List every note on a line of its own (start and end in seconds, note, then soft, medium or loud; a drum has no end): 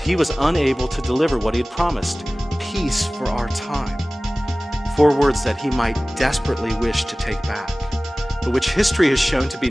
0.00 1.99 F3 medium
0.00 1.99 A#3 medium
0.00 1.99 D#4 medium
0.00 1.99 G4 medium
0.00 1.98 A#4 medium
0.00 9.69 F5 medium
0.00 1.98 G5 medium
0.05 0.24 D#2 loud
0.05 2.00 C#6 medium
0.05 closed hi-hat medium
0.18 closed hi-hat medium
0.30 0.39 D#1 medium
0.30 closed hi-hat loud
0.42 0.51 D#1 loud
0.42 closed hi-hat medium
0.54 0.73 D#2 loud
0.54 closed hi-hat medium
0.67 closed hi-hat medium
0.79 0.88 D#1 medium
0.79 closed hi-hat loud
0.91 1.01 D#1 loud
0.91 closed hi-hat medium
1.04 1.13 D#2 medium
1.04 closed hi-hat medium
1.16 closed hi-hat medium
1.28 1.37 D#1 medium
1.28 closed hi-hat medium
1.41 1.50 D#1 medium
1.41 closed hi-hat soft
1.53 1.62 D#2 medium
1.53 closed hi-hat medium
1.65 closed hi-hat medium
1.77 1.87 D#1 medium
1.77 closed hi-hat medium
1.89 1.99 D#1 medium
1.89 closed hi-hat soft
2.02 2.20 F2 loud
2.02 5.93 F3 medium
2.02 5.93 G#3 medium
2.02 5.92 G#3 medium
2.02 5.93 C4 medium
2.02 5.93 G4 medium
2.02 9.69 G5 medium
2.02 3.97 C6 medium
2.02 closed hi-hat medium
2.15 closed hi-hat medium
2.26 2.36 F1 medium
2.26 closed hi-hat medium
2.39 2.48 F1 loud
2.39 closed hi-hat medium
2.51 2.70 F2 loud
2.51 closed hi-hat medium
2.64 closed hi-hat soft
2.75 2.85 F1 medium
2.75 closed hi-hat loud
2.88 2.97 F1 loud
2.88 closed hi-hat medium
3.00 3.10 F2 medium
3.00 closed hi-hat medium
3.13 closed hi-hat soft
3.25 3.34 F1 medium
3.25 closed hi-hat medium
3.37 3.47 F1 medium
3.37 closed hi-hat soft
3.50 3.59 F2 medium
3.50 closed hi-hat medium
3.62 closed hi-hat soft
3.74 3.83 F1 medium
3.74 closed hi-hat medium
3.86 3.96 F1 medium
3.86 closed hi-hat soft
3.99 4.17 F2 medium
3.99 5.94 A#5 medium
3.99 closed hi-hat medium
4.11 closed hi-hat medium
4.23 4.33 F1 medium
4.23 closed hi-hat medium
4.36 4.45 F1 loud
4.36 closed hi-hat soft
4.48 4.66 F2 medium
4.48 closed hi-hat medium
4.60 closed hi-hat soft
4.72 4.82 F1 medium
4.72 closed hi-hat medium
4.85 4.94 F1 loud
4.85 closed hi-hat soft
4.97 5.06 F2 medium
4.97 closed hi-hat medium
5.10 closed hi-hat soft
5.21 5.31 F1 medium
5.21 closed hi-hat medium
5.34 5.43 F1 medium
5.34 closed hi-hat soft
5.46 5.56 F2 medium
5.46 closed hi-hat medium
5.59 closed hi-hat soft
5.71 5.80 F1 medium
5.71 closed hi-hat medium
5.83 5.92 F1 medium
5.83 closed hi-hat soft
5.95 6.14 D#2 loud
5.95 9.69 F3 medium
5.95 9.69 A#3 medium
5.95 9.69 D#4 medium
5.95 9.69 G4 medium
5.95 9.69 A#4 medium
5.95 7.90 D#6 medium
5.95 closed hi-hat medium
6.08 closed hi-hat medium
6.20 6.29 D#1 medium
6.20 closed hi-hat loud
6.32 6.42 D#1 loud
6.32 closed hi-hat soft
6.45 6.63 D#2 loud
6.45 closed hi-hat medium
6.57 closed hi-hat medium
6.69 6.78 D#1 medium
6.69 closed hi-hat medium
6.82 6.91 D#1 loud
6.82 closed hi-hat medium
6.93 7.03 D#2 medium
6.93 closed hi-hat medium
7.06 closed hi-hat soft
7.18 7.28 D#1 medium
7.18 closed hi-hat medium
7.31 7.40 D#1 medium
7.31 closed hi-hat medium
7.43 7.52 D#2 medium
7.43 closed hi-hat medium
7.55 closed hi-hat soft
7.68 7.77 D#1 medium
7.68 closed hi-hat medium
7.80 7.89 D#1 medium
7.80 closed hi-hat medium
7.92 8.11 D#2 medium
7.92 9.69 F6 medium
7.92 closed hi-hat medium
8.04 closed hi-hat medium
8.17 8.26 D#1 medium
8.17 closed hi-hat medium
8.29 8.38 D#1 loud
8.29 closed hi-hat medium
8.41 8.60 D#2 medium
8.41 closed hi-hat medium
8.54 closed hi-hat medium
8.66 8.75 D#1 medium
8.66 closed hi-hat loud
8.78 8.88 D#1 loud
8.78 closed hi-hat soft
8.90 9.00 D#2 medium
8.90 closed hi-hat medium
9.03 closed hi-hat medium
9.15 9.24 D#1 medium
9.15 closed hi-hat medium
9.27 9.37 D#1 medium
9.27 closed hi-hat medium
9.40 9.49 D#2 medium
9.40 closed hi-hat medium
9.52 closed hi-hat soft
9.64 9.69 D#1 medium
9.64 closed hi-hat medium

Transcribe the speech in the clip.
he was unable to deliver what he had promised peace for our time. Four words that he might desperately wish to take back but which history has shown to be